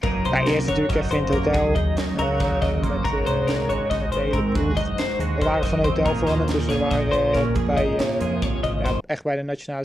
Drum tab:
HH |xxxxxxx|xxxxxxx|xxxxxxx|xxxxxxx|
SD |--o----|--o-oo-|--o-o--|--o--o-|
BD |o---o-o|oo--ooo|o---o-o|oo--ooo|

HH |xxxxxxx|xxxxxxx|
SD |-oooo-o|--o---o|
BD |o---o-o|oo--ooo|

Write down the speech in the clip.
ja, eerst natuurlijk even in het hotel eh, met, eh, met de hele ploeg. We waren van hotel veranderd, dus we waren bij, eh, ja, echt bij de nationale